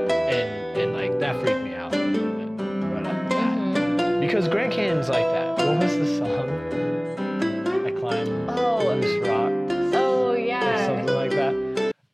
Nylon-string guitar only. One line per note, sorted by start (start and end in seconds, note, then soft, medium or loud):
0.00 0.72 B3 medium
0.00 0.72 D4 medium
0.00 0.72 G4 medium
0.06 0.96 E3 soft
0.75 1.17 B3 medium
0.75 1.17 D4 medium
0.75 1.18 G4 medium
0.99 1.42 B2 medium
1.21 1.86 C4 medium
1.21 1.86 D4 medium
1.21 1.87 G#4 medium
1.90 2.80 A2 soft
1.90 2.36 G3 soft
1.90 2.36 C4 medium
1.90 2.36 D4 medium
2.58 3.01 G3 medium
2.58 3.01 C4 medium
2.58 3.01 D4 medium
2.81 3.25 E3 medium
3.04 3.69 F#3 medium
3.04 3.70 C4 medium
3.04 3.70 D#4 medium
3.73 4.63 B2 medium
3.73 4.38 F3 medium
3.73 4.39 B3 medium
4.42 4.84 F3 medium
4.42 4.84 B3 medium
4.42 4.84 E4 medium
4.65 5.54 B2 medium
4.88 5.53 F3 medium
4.88 5.53 B3 medium
4.88 5.53 E4 medium
5.56 6.46 B2 soft
5.56 6.02 F3 medium
5.56 6.02 B3 medium
5.56 6.02 E4 medium
6.25 6.67 B3 medium
6.25 6.67 D4 medium
6.25 6.67 G#4 medium
6.48 7.16 E3 medium
6.71 7.13 B3 medium
6.71 7.13 D4 medium
6.71 7.13 G#4 medium
7.17 7.84 G3 medium
7.17 7.84 C4 medium
7.17 7.84 D4 medium
7.40 8.29 A2 medium
8.09 8.73 G3 medium
8.09 8.73 C4 medium
8.09 8.74 D4 medium
8.31 9.20 E3 medium
8.77 9.06 G3 medium
8.77 9.06 C4 soft
8.77 9.07 D4 medium
9.22 10.12 D3 soft
9.22 9.88 G3 soft
9.22 9.88 C4 soft
9.22 9.88 F4 medium
9.91 10.56 G3 medium
9.91 10.57 C4 medium
9.91 10.57 F4 medium
10.14 11.04 A2 medium
10.60 11.03 G3 soft
10.60 11.03 C4 soft
10.60 11.03 F4 medium
11.07 11.92 C3 soft
11.07 11.52 G3 soft
11.07 11.52 D4 soft
11.07 11.53 E4 soft
11.75 11.92 G3 medium
11.75 11.92 D4 medium
11.75 11.92 E4 medium